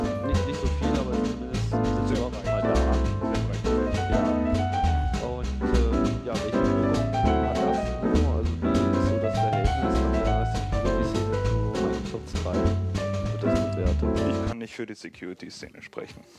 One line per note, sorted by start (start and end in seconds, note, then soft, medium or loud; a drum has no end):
0.03 0.31 G2 medium
0.03 0.22 D5 medium
0.03 brush sweep soft
0.03 snare soft
0.23 0.34 C5 medium
0.32 0.50 F2 medium
0.32 snare medium
0.32 hi-hat pedal medium
0.37 0.80 B4 medium
0.52 muted upright bass stroke soft
0.52 snare soft
0.64 0.93 D2 medium
0.64 brush sweep soft
0.64 snare soft
0.81 0.92 A3 medium
0.81 0.93 B3 medium
0.81 0.93 D4 medium
0.81 0.94 F4 medium
0.81 snare medium
0.94 1.23 C2 medium
0.94 snare medium
0.94 hi-hat pedal medium
1.11 1.22 A3 medium
1.11 1.23 B3 medium
1.11 1.23 D4 medium
1.11 1.23 F4 medium
1.11 snare soft
1.23 1.53 B1 medium
1.23 brush sweep soft
1.23 snare soft
1.53 1.83 A1 medium
1.53 snare medium
1.53 hi-hat pedal medium
1.72 2.11 A3 medium
1.72 2.12 B3 medium
1.72 2.12 D4 medium
1.72 2.12 F4 medium
1.83 2.12 G1 medium
1.83 brush sweep medium
1.83 snare soft
2.13 2.43 B1 medium
2.13 snare medium
2.13 hi-hat pedal medium
2.32 snare soft
2.43 2.73 A1 medium
2.43 2.63 E5 loud
2.43 brush sweep soft
2.43 snare soft
2.62 3.02 A3 medium
2.62 3.02 C4 medium
2.62 3.02 E4 medium
2.62 3.03 F#4 medium
2.62 2.75 D5 medium
2.74 3.03 C2 medium
2.74 3.20 C5 medium
2.74 snare medium
2.74 hi-hat pedal medium
2.92 snare soft
3.04 3.21 G1 medium
3.04 brush sweep soft
3.04 snare soft
3.21 3.32 A3 medium
3.21 3.33 C4 medium
3.21 3.33 E4 medium
3.21 3.33 A4 medium
3.21 muted upright bass stroke soft
3.33 3.63 A1 medium
3.33 snare medium
3.33 hi-hat pedal medium
3.53 snare soft
3.64 3.91 B1 medium
3.64 3.81 A3 medium
3.64 3.81 B3 medium
3.64 3.81 D#4 medium
3.64 3.81 F#4 medium
3.64 3.75 A4 medium
3.64 brush sweep soft
3.64 snare soft
3.77 3.85 C5 medium
3.87 3.95 D#5 medium
3.92 4.21 F#2 medium
3.92 snare medium
3.92 hi-hat pedal medium
3.97 4.13 F#5 medium
4.12 4.52 A3 medium
4.12 4.52 B3 medium
4.12 4.52 D#4 medium
4.12 4.53 A4 medium
4.12 4.24 E5 medium
4.12 kick medium
4.12 snare soft
4.22 4.52 D#2 medium
4.22 brush sweep soft
4.22 snare soft
4.28 4.44 D#5 medium
4.45 4.55 E5 medium
4.52 4.82 F#2 medium
4.52 snare medium
4.52 hi-hat pedal medium
4.59 4.74 F#5 medium
4.72 4.84 G5 medium
4.72 snare soft
4.83 4.93 E2 medium
4.83 brush sweep soft
4.83 snare soft
4.87 5.72 F#5 medium
4.93 5.02 D2 soft
5.03 5.13 B1 medium
5.13 5.42 D2 medium
5.13 snare medium
5.13 hi-hat pedal medium
5.42 5.72 C2 medium
5.42 brush sweep medium
5.42 snare soft
5.61 5.72 G3 medium
5.61 5.73 B3 medium
5.61 5.73 D4 medium
5.61 5.73 F#4 medium
5.72 6.02 B1 medium
5.72 snare medium
5.72 hi-hat pedal medium
5.90 6.02 G3 medium
5.90 6.02 B3 medium
5.90 6.02 C#4 medium
5.90 6.03 E4 medium
5.90 snare soft
6.02 6.20 A1 medium
6.02 brush sweep soft
6.02 snare soft
6.21 muted upright bass stroke soft
6.32 6.62 E1 medium
6.32 snare medium
6.32 hi-hat pedal medium
6.38 6.54 D5 medium
6.52 6.92 G3 medium
6.52 6.92 B3 medium
6.52 6.92 C#4 medium
6.52 6.93 E4 medium
6.52 6.65 C5 medium
6.52 snare soft
6.62 6.92 G1 medium
6.62 brush sweep medium
6.62 snare soft
6.68 6.84 C#5 medium
6.83 6.95 D5 medium
6.93 7.22 A1 medium
6.93 snare medium
6.93 hi-hat pedal medium
6.97 7.13 E5 medium
7.13 7.25 G5 loud
7.13 snare soft
7.23 7.52 D2 medium
7.23 7.40 F#3 medium
7.23 7.41 A3 medium
7.23 7.41 C4 medium
7.23 7.41 E4 medium
7.23 brush sweep soft
7.23 snare soft
7.28 7.44 F#5 medium
7.43 7.54 E5 medium
7.53 7.82 C2 medium
7.53 7.71 F#3 medium
7.53 7.71 A3 medium
7.53 7.71 C4 medium
7.53 7.72 F#4 medium
7.53 snare medium
7.53 hi-hat pedal medium
7.58 7.66 F#5 medium
7.67 7.76 G5 medium
7.73 snare soft
7.77 8.04 D#5 medium
7.83 8.00 B1 medium
7.83 brush sweep soft
7.83 snare soft
8.01 8.13 F#3 medium
8.01 8.13 A3 medium
8.01 8.14 B3 medium
8.01 8.14 D#4 medium
8.01 muted upright bass stroke soft
8.14 8.43 D#2 medium
8.14 snare medium
8.14 hi-hat pedal medium
8.43 8.73 E2 medium
8.43 brush sweep soft
8.43 snare soft
8.62 9.02 G3 medium
8.62 9.02 B3 medium
8.62 9.02 C#4 medium
8.62 9.03 E4 medium
8.74 9.03 F#2 medium
8.74 snare medium
8.74 hi-hat pedal medium
8.93 9.05 C5 medium
8.93 snare soft
9.04 9.33 G2 medium
9.04 9.23 C#5 medium
9.04 brush sweep soft
9.04 snare soft
9.24 9.35 E5 medium
9.33 9.63 A2 medium
9.33 9.53 G5 medium
9.33 snare soft
9.33 hi-hat pedal medium
9.53 9.64 F5 medium
9.53 high tom medium
9.64 9.92 D2 medium
9.64 9.83 F#5 medium
9.64 brush sweep soft
9.64 kick medium
9.64 snare soft
9.64 crash medium
9.82 10.22 F#3 medium
9.82 10.22 A3 medium
9.82 10.22 C4 medium
9.82 10.23 E4 medium
9.82 9.95 A4 medium
9.93 10.22 C2 medium
9.93 snare medium
9.93 hi-hat pedal medium
9.97 10.14 C5 medium
10.13 10.25 E5 medium
10.13 snare soft
10.23 10.53 A1 medium
10.23 brush sweep soft
10.23 snare soft
10.27 10.71 F#5 medium
10.54 10.82 G1 medium
10.54 snare medium
10.54 hi-hat pedal medium
10.72 10.84 D5 medium
10.72 kick soft
10.72 snare soft
10.83 11.13 F#1 medium
10.83 11.01 F#3 soft
10.83 11.01 A3 soft
10.83 11.01 C4 soft
10.83 11.01 E4 medium
10.83 11.03 C5 medium
10.83 brush sweep soft
10.83 snare soft
11.02 11.14 E4 medium
11.02 kick soft
11.13 11.43 G1 medium
11.13 11.32 A4 medium
11.13 snare medium
11.13 hi-hat pedal medium
11.32 11.72 B4 medium
11.32 snare soft
11.44 11.73 A1 medium
11.44 brush sweep soft
11.44 snare soft
11.74 12.03 C2 medium
11.74 11.91 F#3 medium
11.74 11.91 A3 medium
11.74 11.91 C4 medium
11.74 11.92 F#4 medium
11.74 snare medium
11.74 hi-hat pedal medium
11.92 snare soft
12.03 12.33 D2 medium
12.03 brush sweep soft
12.03 snare soft
12.33 12.63 E2 medium
12.33 snare medium
12.33 hi-hat pedal medium
12.53 12.64 F#3 medium
12.53 12.64 A3 medium
12.53 12.64 C4 medium
12.53 12.65 E4 medium
12.53 snare soft
12.64 12.94 F#2 medium
12.64 brush sweep soft
12.64 snare soft
12.94 13.23 G2 medium
12.94 13.41 D5 medium
12.94 snare medium
12.94 hi-hat pedal medium
13.13 snare soft
13.23 13.53 A2 medium
13.23 brush sweep soft
13.23 snare soft
13.43 13.54 G3 medium
13.43 13.54 B3 medium
13.43 13.55 C4 medium
13.43 13.55 E4 medium
13.43 13.84 E5 medium
13.54 13.83 G2 medium
13.54 snare medium
13.54 hi-hat pedal medium
13.84 14.14 D2 medium
13.84 brush sweep soft
13.84 snare soft
14.02 14.43 F#3 medium
14.02 14.43 A3 medium
14.02 14.43 C4 medium
14.02 14.44 E4 medium
14.15 14.44 F#2 medium
14.15 14.53 D5 medium
14.15 snare medium
14.15 hi-hat pedal medium
14.34 snare soft
14.46 14.53 G2 medium
14.46 brush sweep soft
14.46 snare soft